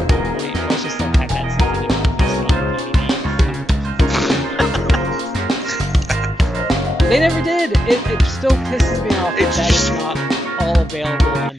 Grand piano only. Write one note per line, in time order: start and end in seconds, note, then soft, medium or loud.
0.00 0.12 C4 medium
0.00 0.09 D#4 medium
0.00 0.12 F4 medium
0.00 0.10 G#4 medium
0.00 0.11 C5 medium
0.09 1.20 B3 medium
0.09 1.20 D#4 medium
0.09 1.20 F#4 medium
0.09 1.20 G#4 medium
0.09 1.20 A#4 medium
1.00 1.28 A#5 medium
1.30 1.58 G#5 medium
1.59 2.14 B3 medium
1.59 2.14 D#4 medium
1.59 2.15 F#4 medium
1.59 2.15 G#4 medium
1.59 2.15 A#4 medium
1.59 1.87 F#5 medium
1.89 2.18 E5 medium
2.19 2.47 B3 medium
2.19 2.47 D#4 medium
2.19 2.47 F#4 medium
2.19 2.47 G#4 medium
2.19 2.47 C#5 medium
2.49 3.59 C#4 medium
2.49 3.60 D#4 medium
2.49 3.60 F4 medium
2.49 3.60 G#4 medium
2.49 3.60 C5 medium
3.99 4.54 C#4 medium
3.99 4.55 D#4 medium
3.99 4.55 F4 medium
3.99 4.55 G#4 medium
3.99 4.55 A#4 medium
4.59 4.87 C#4 medium
4.59 4.87 D#4 medium
4.59 4.87 F4 medium
4.59 4.87 G#4 medium
4.59 4.88 A#4 medium
4.89 6.00 A#3 medium
4.89 6.00 C#4 medium
4.89 6.00 F4 medium
4.89 6.00 G#4 medium
4.89 6.00 C5 medium
6.39 6.54 A#4 medium
6.39 6.54 C#5 medium
6.54 6.69 C5 medium
6.54 6.69 D#5 medium
6.70 6.84 C#5 medium
6.70 6.84 F5 medium
6.85 7.14 D#5 medium
6.85 7.13 F#5 medium
7.00 8.10 C4 medium
7.00 8.10 D#4 medium
7.00 8.10 F4 medium
7.00 8.11 G#4 medium
7.00 8.11 C5 loud
8.79 9.34 C4 medium
8.79 9.35 D#4 medium
8.79 9.35 F4 medium
8.79 9.35 G#4 medium
8.79 8.87 B4 medium
8.87 9.38 C5 medium
9.39 9.67 C4 medium
9.39 9.67 D#4 medium
9.39 9.67 F4 medium
9.39 9.67 G#4 medium
9.39 9.68 C5 medium
9.69 10.79 A#3 medium
9.69 10.80 D#4 medium
9.69 10.80 F4 medium
9.69 10.80 G#4 medium
9.69 10.80 C#5 loud
11.19 11.49 A#3 medium
11.19 11.49 D#4 medium
11.19 11.49 F4 medium
11.19 11.49 G#4 medium
11.19 11.49 A#4 loud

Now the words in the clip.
at one point. I wish I still had that since they never released it all on DVD. Fuckers. they never did. It it still pisses me off that It's that just- is not all available on